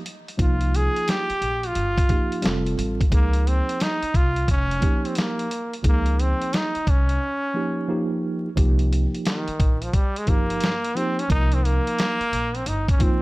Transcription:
0.06 closed hi-hat
0.28 closed hi-hat
0.37 upright bass C2, tine electric piano F3 A#3 D#4 F4, trombone F4, kick, closed hi-hat
0.61 closed hi-hat
0.74 trombone G#4, closed hi-hat
0.96 closed hi-hat
1.08 trombone G4, snare, closed hi-hat
1.29 muted upright bass stroke, closed hi-hat
1.41 upright bass A#1, closed hi-hat
1.63 trombone F4, closed hi-hat
1.75 upright bass G1, closed hi-hat
1.98 kick, closed hi-hat
2.08 tine electric piano F3 A#3 D#4 G4, kick, closed hi-hat
2.32 closed hi-hat
2.42 upright bass F1, tine electric piano G3 C4 F4 A4, snare, closed hi-hat
2.66 closed hi-hat
2.78 upright bass A1, closed hi-hat
3.01 kick, closed hi-hat
3.10 upright bass C#2, tine electric piano F3 A#3 D#4 G#4, trombone A#3, kick, closed hi-hat
3.33 closed hi-hat
3.47 trombone C4, closed hi-hat
3.69 closed hi-hat
3.80 trombone D#4, snare, closed hi-hat
4.02 muted upright bass stroke, closed hi-hat
4.14 upright bass C2, trombone F4, kick, closed hi-hat
4.36 closed hi-hat
4.48 upright bass F1, trombone C#4, kick, closed hi-hat
4.71 closed hi-hat
4.81 tine electric piano F3 A#3 D#4 G4, kick, closed hi-hat
5.05 trombone C4, closed hi-hat
5.15 trombone A#3, snare, closed hi-hat
5.39 closed hi-hat
5.51 closed hi-hat
5.74 closed hi-hat
5.83 upright bass C#2, tine electric piano F3 A#3 D#4 G#4, kick, closed hi-hat
5.87 trombone A#3
6.06 closed hi-hat
6.19 trombone C4, closed hi-hat
6.42 closed hi-hat
6.53 trombone D#4, snare, closed hi-hat
6.75 muted upright bass stroke, closed hi-hat
6.87 upright bass C2, trombone C#4, kick, closed hi-hat
7.09 closed hi-hat
7.54 tine electric piano F3 A#3 D#4 G4
7.87 tine electric piano F3 A#3 D#4 G4
8.56 upright bass C2, tine electric piano F3 A#3 D#4 G4, kick, closed hi-hat
8.79 closed hi-hat
8.93 closed hi-hat
9.15 closed hi-hat
9.25 trombone D#3, snare, closed hi-hat
9.48 muted upright bass stroke, closed hi-hat
9.59 upright bass A#1, kick, closed hi-hat
9.82 trombone F3, closed hi-hat
9.93 trombone G3, kick, closed hi-hat
10.16 trombone G#3, closed hi-hat
10.27 upright bass G1, tine electric piano F3 A#3 D#4 G4, trombone A#3, kick, closed hi-hat
10.50 closed hi-hat
10.60 snare, closed hi-hat
10.84 closed hi-hat
10.95 tine electric piano F3 A#3 D#4 G4, trombone C4, closed hi-hat
11.19 trombone C#4, closed hi-hat
11.29 upright bass C2, tine electric piano F3 A#3 D#4 A#4, trombone D#4, kick, closed hi-hat
11.52 trombone C4, closed hi-hat
11.65 trombone A#3, closed hi-hat
11.87 closed hi-hat
11.99 snare, closed hi-hat
12.20 muted upright bass stroke, closed hi-hat
12.32 upright bass A#1, closed hi-hat
12.55 trombone C4, closed hi-hat
12.66 upright bass G1, trombone D#4, closed hi-hat
12.88 trombone C#4, kick, closed hi-hat
12.99 tine electric piano F3 A#3 D#4 F4, trombone C4, kick, closed hi-hat

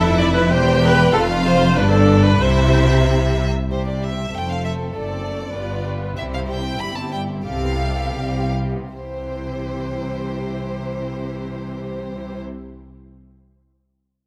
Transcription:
Already playing: double bass section F1, cello section F2, violin section E4 E5, viola section A4
0.19 viola section D5
0.35 viola section B4
0.50 double bass section E1, cello section E2, violin section G4 G5, viola section C5
0.82 viola section B4
1.13 double bass section F1, cello section F2, violin section F4 F5, viola section A4
1.44 viola section C5
1.77 double bass section G1, cello section G2, violin section D4 D5, viola section B4
1.92 viola section A4
2.24 viola section B4
2.40 double bass section C2, cello section C3, violin section E4 E5, viola section C5
3.69 double bass section C2, cello section C3, violin section G3 G4 C5
3.86 violin section C4 D5
4.02 violin section G3 E5
4.16 violin section C4
4.32 double bass section F1, cello section F2, violin section A3 A4 G5, viola section C5
4.49 violin section C4 F5
4.63 violin section A3 E5
4.78 violin section C4
4.94 double bass section F#1, cello section F#2, violin section A3 D5, viola section A4
5.08 violin section C4
5.25 violin section A3
5.40 violin section C4
5.55 double bass section G1, cello section G2, violin section G3 F4, viola section B4
5.71 violin section B3
5.86 violin section G3
6.01 violin section B3
6.16 double bass section C2, cello section C3, violin section G3 E4 E5, viola section C5
6.33 violin section C4 F5
6.47 violin section G3 G5
6.62 violin section C4
6.78 double bass section G1, cello section G2, violin section G3 B5, viola section G4
6.94 violin section C4 A5
7.11 violin section G3 G5
7.27 violin section C4
7.43 double bass section C2, cello section C3, violin section G3 G4 F5, viola section A4
7.62 violin section B3
7.78 violin section G3
7.97 violin section B3
8.15 double bass section C2, cello section C3, violin section G3, viola section G4
8.35 violin section B3
8.52 violin section G3
8.72 violin section B3
8.90 double bass section C2, cello section C3, viola section E3 E4, violin section G4 C5

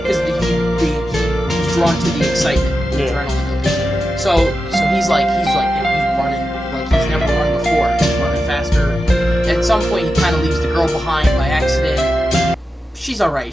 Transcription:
Already playing: fingered electric bass F2, clean electric guitar F3 A#3, grand piano A#3 F4, tonewheel organ A#3 D5 F5 D6
0.03 clean electric guitar D4, grand piano F4, electric slide guitar C5
0.21 clean electric guitar F3
0.39 fingered electric bass A#1, grand piano F3, clean electric guitar F3, electric slide guitar A#4, snare
0.57 clean electric guitar F3
0.76 clean electric guitar A#3, grand piano F4, snare
0.94 clean electric guitar F3
1.12 fingered electric bass A#1, grand piano A#3, clean electric guitar D4, electric slide guitar A4, snare
1.30 clean electric guitar F3
1.47 fingered electric bass F2, clean electric guitar F3, grand piano F4, electric slide guitar A#4, snare
1.67 clean electric guitar F3, snare
1.83 grand piano A#3, clean electric guitar A#3, snare
2.02 clean electric guitar F3, snare
2.20 clean electric guitar D4, grand piano F4, electric slide guitar C5, snare
2.38 clean electric guitar F3, snare
2.55 fingered electric bass C2, clean electric guitar F3, grand piano C4, tonewheel organ G4 C5 C6, kick, closed hi-hat
2.75 clean electric guitar C4
2.92 clean electric guitar F4, grand piano G4, closed hi-hat
3.11 clean electric guitar C4
3.28 fingered electric bass C2, grand piano C4, clean electric guitar G4, closed hi-hat
3.47 clean electric guitar C4
3.64 fingered electric bass G1, clean electric guitar F3, grand piano G4, electric slide guitar D5, snare, closed hi-hat
3.83 clean electric guitar C4
4.00 grand piano C4, clean electric guitar F4, closed hi-hat
4.19 clean electric guitar C4
4.37 grand piano G4, clean electric guitar G4, electric slide guitar C5, kick, closed hi-hat
4.55 clean electric guitar C4
4.72 clean electric guitar F3, grand piano G3, electric slide guitar F5
4.92 clean electric guitar C4
5.09 clean electric guitar F4, grand piano G4, electric slide guitar F5
5.28 clean electric guitar C4
5.45 grand piano C4, clean electric guitar G4, electric slide guitar G5
5.64 clean electric guitar C4
5.82 clean electric guitar F3, grand piano G4, electric slide guitar F5
6.00 clean electric guitar C4
6.18 grand piano C4, clean electric guitar F4
6.36 clean electric guitar C4
6.54 grand piano G4, clean electric guitar G4
6.72 clean electric guitar C4
6.90 fingered electric bass A#1, clean electric guitar F3 A#4, grand piano A#3, tonewheel organ F4 A#4 D5 D6, electric slide guitar E5, kick, crash
7.21 electric slide guitar E5
7.27 clean electric guitar D4, grand piano F4, electric slide guitar D5, closed hi-hat
7.63 grand piano A#3, clean electric guitar A#4, electric slide guitar F5, closed hi-hat
7.99 fingered electric bass D2, clean electric guitar A#3, grand piano F4, electric slide guitar D5, snare, closed hi-hat
8.35 clean electric guitar D4, closed hi-hat
8.72 fingered electric bass A1, clean electric guitar A#4, kick, closed hi-hat
9.07 fingered electric bass A#1, clean electric guitar F3 A#4, grand piano F3, electric slide guitar C5, tonewheel organ E6, kick, closed hi-hat
9.44 clean electric guitar D4, grand piano F4, closed hi-hat
9.80 grand piano A#3, clean electric guitar A#4, snare, closed hi-hat
10.15 fingered electric bass D2, clean electric guitar A#3, grand piano F4, electric slide guitar A#4, snare, closed hi-hat
10.51 clean electric guitar D4, closed hi-hat
10.87 fingered electric bass A#1, clean electric guitar A#4, closed hi-hat
11.24 fingered electric bass C2, grand piano C4, clean electric guitar G4, tonewheel organ G4 C5 C6, electric slide guitar D5, kick, closed hi-hat
11.60 clean electric guitar F4, grand piano G4, electric slide guitar C5, closed hi-hat
11.97 grand piano C4, clean electric guitar G4, electric slide guitar E5, closed hi-hat
12.31 fingered electric bass E2, clean electric guitar C4, grand piano G4, electric slide guitar F5, snare, closed hi-hat

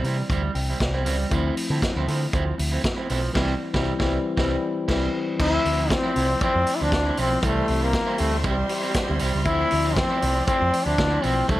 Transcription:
Already playing: tine electric piano E3 G3 C4 E4
0.03 picked electric bass C3, clean electric guitar G3 C4 E4, open hi-hat
0.19 muted clean electric guitar stroke
0.30 picked electric bass D2, clean electric guitar G3 C4 E4, kick, closed hi-hat
0.44 muted clean electric guitar stroke
0.55 picked electric bass C2, tine electric piano G5, muted clean electric guitar stroke, open hi-hat
0.70 clean electric guitar G3 C4 E4
0.80 picked electric bass C2, tine electric piano D5, muted clean electric guitar stroke, kick, snare, closed hi-hat
0.94 clean electric guitar G3 C4 E4, tine electric piano C5
1.05 picked electric bass C#2, clean electric guitar G3 C4 E4, open hi-hat
1.19 muted clean electric guitar stroke
1.30 picked electric bass D2, tine electric piano F3 A3 C4 E4, clean electric guitar F3 C4 E4, kick, closed hi-hat
1.57 open hi-hat
1.70 picked electric bass D3, clean electric guitar F3 C4 E4
1.82 muted clean electric guitar stroke, kick, snare, closed hi-hat
1.96 picked electric bass D2, clean electric guitar F3 C4 E4
2.08 picked electric bass D3, clean electric guitar F3 C4 E4, open hi-hat
2.22 muted clean electric guitar stroke
2.33 picked electric bass D2, clean electric guitar F3 C4 E4, kick, closed hi-hat
2.46 muted clean electric guitar stroke
2.58 picked electric bass D2, muted clean electric guitar stroke, open hi-hat
2.72 clean electric guitar F3 C4 E4
2.84 kick, snare, closed hi-hat
2.97 clean electric guitar F3 C4 E4
3.10 picked electric bass B1, clean electric guitar F3 C4 E4, open hi-hat
3.23 muted clean electric guitar stroke
3.33 picked electric bass C2, tine electric piano E3 G3 C4 E4, clean electric guitar G3 C4 E4, kick, snare, crash
3.73 picked electric bass C2, tine electric piano E3 G3 C4 E4, clean electric guitar G3 C4 E4, kick, snare
3.99 picked electric bass C2, tine electric piano E3 G3 C4 E4, clean electric guitar G3 C4 E4, kick, snare
4.37 picked electric bass C2, tine electric piano E3 G3 C4 E4, clean electric guitar G3 C4 E4, kick, snare
4.88 picked electric bass C2, tine electric piano E3 G3 C4 E4, clean electric guitar G3 C4 E4, kick, snare, crash
5.38 picked electric bass D2, tine electric piano F3 A3 C4 E4, string section F3 D5 E5 C6, clean electric guitar F3 C4, trombone E4, kick, crash
5.42 clean electric guitar E4
5.65 picked electric bass D2, muted clean electric guitar stroke, open hi-hat
5.78 clean electric guitar F3 C4 E4
5.90 trombone C4, muted clean electric guitar stroke, kick, snare, closed hi-hat
6.03 clean electric guitar F3 C4 E4
6.15 picked electric bass C2, clean electric guitar F3 C4 E4, open hi-hat
6.29 muted clean electric guitar stroke
6.41 clean electric guitar F3 C4 E4, trombone C4, kick, closed hi-hat
6.55 picked electric bass F2, muted clean electric guitar stroke
6.67 muted clean electric guitar stroke, open hi-hat
6.75 trombone E4
6.81 picked electric bass D2, clean electric guitar F3 C4 E4, trombone D4
6.92 picked electric bass D2, muted clean electric guitar stroke, kick, snare, closed hi-hat
7.06 clean electric guitar F3 C4 E4
7.17 picked electric bass B1, clean electric guitar F3 C4 E4, trombone C4, open hi-hat
7.32 muted clean electric guitar stroke
7.41 picked electric bass C2, tine electric piano E3 G3 C4 E4, clean electric guitar G3 C4 E4, string section G4 C5, kick, closed hi-hat
7.46 trombone A3
7.68 picked electric bass C2, muted clean electric guitar stroke, open hi-hat
7.81 clean electric guitar G3 C4 E4, trombone A#3
7.93 kick, snare, closed hi-hat
8.06 clean electric guitar G3 C4 E4
8.18 picked electric bass D2, clean electric guitar G3 C4 E4, trombone A3, open hi-hat
8.32 muted clean electric guitar stroke
8.40 clean electric guitar G3, trombone A3, closed hi-hat
8.44 picked electric bass C2, trombone G3, clean electric guitar C4 E4, kick
8.58 muted clean electric guitar stroke
8.69 muted clean electric guitar stroke, open hi-hat
8.82 clean electric guitar G3 C4 E4
8.94 kick, snare, closed hi-hat
9.08 picked electric bass D2, clean electric guitar G3 C4 E4
9.19 picked electric bass C2, clean electric guitar G3 C4 E4, open hi-hat
9.34 picked electric bass C#2, muted clean electric guitar stroke
9.44 picked electric bass D2, tine electric piano F3 A3 C4 E4, clean electric guitar F3 C4 E4, string section F3 D5, trombone E4, kick, closed hi-hat
9.71 picked electric bass D2, muted clean electric guitar stroke, open hi-hat
9.84 clean electric guitar F3 C4 E4
9.96 trombone C4, muted clean electric guitar stroke, kick, snare, closed hi-hat
10.10 clean electric guitar F3 C4 E4
10.22 picked electric bass C2, clean electric guitar F3 C4 E4, open hi-hat
10.36 muted clean electric guitar stroke
10.47 clean electric guitar F3 C4 E4, trombone C4, kick, closed hi-hat
10.60 picked electric bass F2, muted clean electric guitar stroke
10.72 muted clean electric guitar stroke, open hi-hat
10.85 picked electric bass D2, clean electric guitar F3 C4 E4, trombone D4
10.98 picked electric bass D2, tine electric piano F3 A3 C4 E4, kick, snare, closed hi-hat
11.11 clean electric guitar F3 C4 E4
11.22 picked electric bass B1, clean electric guitar F3 C4 E4, trombone C4, open hi-hat
11.36 muted clean electric guitar stroke
11.47 picked electric bass C2, tine electric piano E3 G3 C4 D4, clean electric guitar G3 C4 E4, trombone A3, string section G4 C5 E5, kick, closed hi-hat

